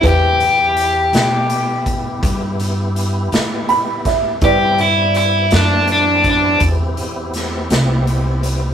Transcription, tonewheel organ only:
\new Staff \with { instrumentName = "Tonewheel organ" } { \time 12/8 \key e \minor \tempo 4. = 55 <gis c' e' g'>8 <b e' g'>1~ <b e' g'>4. | <b c' e' g'>1. | }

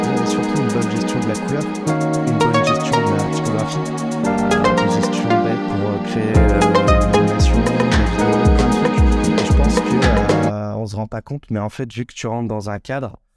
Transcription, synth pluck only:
\new Staff \with { instrumentName = "Synth pluck" } { \time 4/4 \key aes \mixolydian \tempo 4 = 114 r1 | r8 bes'16 des''16 ees''8 bes'2 r8 | r8 aes'16 c''16 bes'4 f'4. r8 | r8 aes'16 c''16 ees''8 aes'2 r8 |
r1 | }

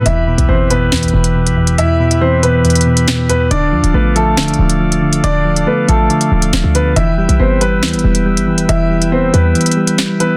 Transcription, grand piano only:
\new Staff \with { instrumentName = "Grand piano" } { \time 4/4 \key e \phrygian \tempo 4 = 139 <e' e''>4 <c' c''>8 <b b'>2~ <b b'>8 | <e' e''>4 <c' c''>8 <b b'>2 <b b'>8 | <d' d''>4 <b b'>8 <a a'>2~ <a a'>8 | <d' d''>4 <b b'>8 <a a'>2 <b b'>8 |
<e' e''>4 <c' c''>8 <b b'>2~ <b b'>8 | <e' e''>4 <c' c''>8 <b b'>2 <b b'>8 | }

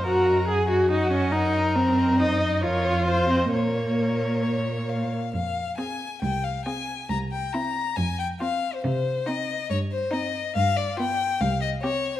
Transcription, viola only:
\new Staff \with { instrumentName = "Viola" } { \time 4/4 \key bes \minor \tempo 4 = 138 ges'4 aes'8 ges'8 ees'8 des'8 ees'4 | c'4 ees'4 f'4. c'8 | bes2.~ bes8 r8 | \key f \minor r4 c'4 r4 c'4 |
r4 c'4 r4 c'4 | r4 c'4 r4 c'4 | r4 b4 r4 c'4 | }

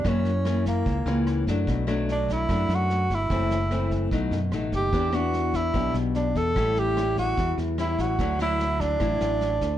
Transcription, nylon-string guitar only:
\new Staff \with { instrumentName = "Nylon-string guitar" } { \time 4/4 \key d \major \tempo 4 = 147 << { <e ais cis'>8 r8 <e ais cis'>4 r8 <e ais cis'>4 <fis a d'>8~ | <fis a d'>8 <fis a d'>4. <fis a d'>4. r8 | <e a c'>8 r8 <e a c'>4 <fis a dis'>8 r8 <fis a dis'>4 | <b d' g'>8 <b d'>4. <b d' g'>4. r8 |
<g cis' e'>4 <g cis' e'>2 <g cis' e'>4 | <fis cis' e'>8 <fis cis' e'>4. <fis e'>4. r8 | } \\ { fis,2 cis2 | b,2 fis,2 | fis,2 b,2 | e2 b,2 |
a,2 e2 | d2 a,2 | } >> }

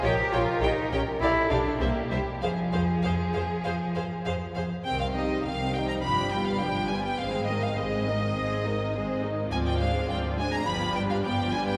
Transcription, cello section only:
\new Staff \with { instrumentName = "Cello section" } { \clef bass \time 4/4 \key f \minor \tempo 4 = 103 g'8 f'8 ees'8 des'8 e'8 d'8 bes8 g8 | f2.~ f8 r8 | \key c \minor c4 c4 g,4 g,4 | aes,4 aes,4 aes,4 aes,4 |
d,4 d,4 g,4 g,4 | }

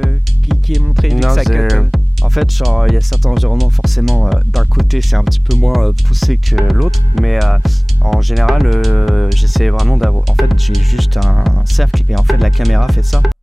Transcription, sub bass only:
\new Staff \with { instrumentName = "Sub bass" } { \clef bass \time 4/4 \key c \phrygian \tempo 4 = 126 r8 f,,16 r8. f,,16 f,,16 r8 f,,16 r8. f,,16 r16 | r8 f,,16 r8. f,,16 f,,16 r8 f,,16 r8. f,,16 r16 | r8 f,,16 r8. f,,16 f,,16 r8 f,,16 r8. f,,16 r16 | r8 f,,16 r8. f,,16 f,,16 r8 f,,16 r8. f,,16 r16 |
r8 f,,16 r8. f,,16 f,,16 r8 f,,16 r8. f,,16 r16 | r8 f,,16 r8. f,,16 f,,16 r8 f,,16 r8. f,,16 r16 | r8 f,,16 r8. f,,16 f,,16 r8 f,,16 r8. f,,16 r16 | }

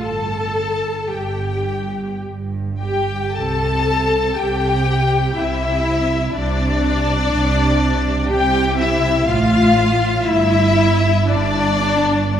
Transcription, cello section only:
\new Staff \with { instrumentName = "Cello section" } { \clef bass \time 3/4 \key c \major \tempo 4 = 60 g,4 g,4 g,4 | c4 c4 c4 | c4 c4 c4 | a,4 g,4 g,4 | }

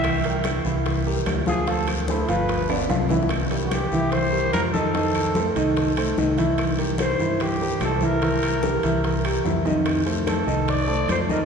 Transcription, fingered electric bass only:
\new Staff \with { instrumentName = "Fingered electric bass" } { \clef bass \time 4/4 \key c \mixolydian \tempo 4 = 147 c,4. c,4. d,4~ | d,4. g,,4. c,4~ | c,4. c,4. f,4~ | f,4. c,4. c,4~ |
c,4. g,4. c,4~ | c,4. c,4. f,4~ | f,4. c,4. f,4 | }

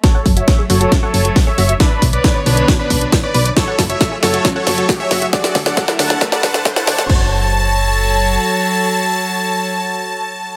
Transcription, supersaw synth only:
\new Staff \with { instrumentName = "Supersaw synth" } { \time 4/4 \key fis \minor \tempo 4 = 136 <a' cis''>8 r16 <cis'' e''>8 r16 <a' cis''>8 r16 <a' cis''>8. r16 <cis'' e''>8 r16 | <d' b'>8 r16 <b' d''>8 r16 <d' b'>8 r16 <d' b'>8. r16 <b' d''>8 r16 | <a' cis''>8 r16 <cis'' e''>8 r16 <a' cis''>8 r16 <a' cis''>8. r16 <cis'' e''>8 r16 | <fis' d''>8 r16 <d'' fis''>8 r16 <fis'' a''>8 r16 <fis'' a''>8. r16 <fis'' a''>8 r16 |
a''1~ | a''1 | }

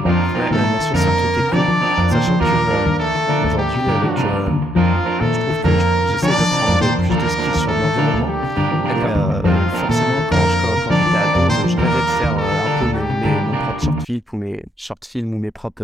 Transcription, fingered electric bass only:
\new Staff \with { instrumentName = "Fingered electric bass" } { \clef bass \time 4/4 \key f \mixolydian \tempo 4 = 102 f,8 r16 bes,8 r16 f,4 f16 f16 r16 f,16 bes,16 f16 | ees,8. ees,8 r8 d,8 r16 g,8. r16 ees,8 | f,8 r16 bes,8 r16 f,4 f16 f16 r16 f,16 bes,16 f,16 | ees,8. ees,8 r8 d,8 r16 g,8. r16 ees,8 |
f,8 r16 bes,8 r16 f,4 f16 f16 r16 f,16 bes,16 f16 | ees,8. ees,8 r8 d,8 r16 g,8. r16 ees,8 | }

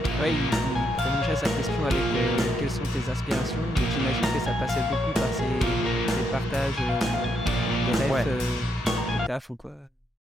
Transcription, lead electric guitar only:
\new Staff \with { instrumentName = "Lead electric guitar" } { \time 4/4 \key c \minor \tempo 4 = 129 r4 bes''8 aes''8 f''8 des''8 bes'8 aes'8 | f'8 bes'4 r2 r8 | r4 bes''8 aes''8 f''8 des''8 bes'8 aes'8 | f'8 bes'4 r4 aes''16 f''16 aes''16 f''16 aes''16 f''16 |
d''4 r2 des'''16 bes''16 aes''16 f''16 | }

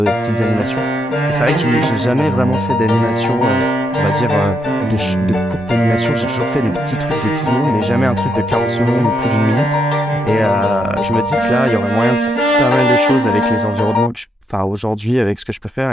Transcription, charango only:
\new Staff \with { instrumentName = "Charango" } { \time 2/4 \key g \minor \tempo 4 = 85 <bes' d'' f''>8 <bes' d'' f''>16 <d'' f''>16 <bes' d'' f''>8 <bes' d'' f''>16 <d'' f''>16 | <g' bes' ees'' g'' bes''>8 <bes' ees'' g'' bes''>16 <bes' ees'' bes''>16 <bes' ees'' g'' bes''>8 <bes' ees'' g'' bes''>16 <bes' ees'' bes''>16 | <g' bes' d'' g'' bes''>8 <bes' d'' g'' bes''>16 <bes' d'' bes''>16 <bes' d'' g'' bes''>8 <bes' d'' g'' bes''>16 <bes' d'' bes''>16 | <a' d'' fis''>8 <a' d'' fis''>16 <d'' fis''>16 <a' d'' fis''>8 <a' d'' fis''>16 <d'' fis''>16 |
<bes' d'' f''>8 <bes' d'' f''>16 <d'' f''>16 <bes' d'' f''>8 <bes' d'' f''>16 <d'' f''>16 | <g' bes' ees'' g'' bes''>8 <bes' ees'' g'' bes''>16 <bes' ees'' bes''>16 <bes' ees'' g'' bes''>8 <bes' ees'' g'' bes''>16 <bes' ees'' bes''>16 | <g' bes' d'' g'' bes''>8 <bes' d'' g'' bes''>16 <bes' d'' bes''>16 <bes' d'' g'' bes''>8 <bes' d'' g'' bes''>16 <bes' d'' bes''>16 | <g' bes' d'' g'' bes''>8 <bes' d'' g'' bes''>16 <bes' d'' bes''>16 <bes' d'' g'' bes''>8 <bes' d'' g'' bes''>16 <bes' d'' bes''>16 |
<bes' d'' f''>8 <bes' d'' f''>16 <d'' f''>16 <bes' d'' f''>8 <bes' d'' f''>16 <d'' f''>16 | <g' bes' d'' g'' bes''>8 <bes' d'' g'' bes''>16 <bes' d'' bes''>16 <bes' d'' g'' bes''>8 <bes' d'' g'' bes''>16 <bes' d'' bes''>16 | }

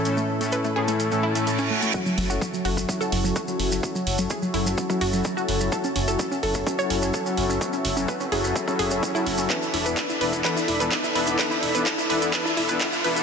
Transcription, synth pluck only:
\new Staff \with { instrumentName = "Synth pluck" } { \time 4/4 \key fis \minor \tempo 4 = 127 r16 a16 r16 a16 b'16 a16 gis'16 a16 r16 a16 e'16 a16 a16 cis'16 a16 a16 | fis'16 fis16 fis16 fis'16 fis16 fis16 fis'16 fis16 fis16 a'16 fis16 fis16 fis'16 fis16 fis16 fis16 | r16 fis16 r16 fis16 gis'16 fis16 e'16 fis16 r16 fis16 fis'16 fis16 fis16 fis'16 fis16 fis16 | a'16 cis'16 cis'16 a'16 cis'16 cis'16 a'16 cis'16 cis'16 cis''16 cis'16 cis'16 a'16 cis'16 cis'16 cis'16 |
r16 cis'16 r16 cis'16 b'16 cis'16 gis'16 cis'16 r16 cis'16 gis'16 cis'16 cis'16 e'16 cis'16 cis'16 | b'16 e'16 e'16 b'16 e'16 e'16 b'16 e'16 b'16 e'16 e'16 b'16 e'16 e'16 b'16 e'16 | b'16 e'16 e'16 b'16 e'16 e'16 b'16 e'16 b'16 e'16 e'16 b'16 e'16 e'16 b'16 e'16 | }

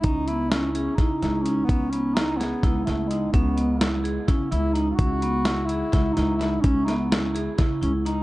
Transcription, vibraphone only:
\new Staff \with { instrumentName = "Vibraphone" } { \time 7/8 \key cis \minor \tempo 4 = 127 cis'8 b8 e'8 gis'8 e'8 e'8 dis'8 | cis'8 b8 e'8 gis'8 e'8 e'8 dis'8 | cis'8 b8 e'8 gis'8 e'8 e'8 dis'8 | cis'8 b8 e'8 gis'8 e'8 e'8 dis'8 |
cis'8 b8 e'8 gis'8 e'8 e'8 dis'8 | }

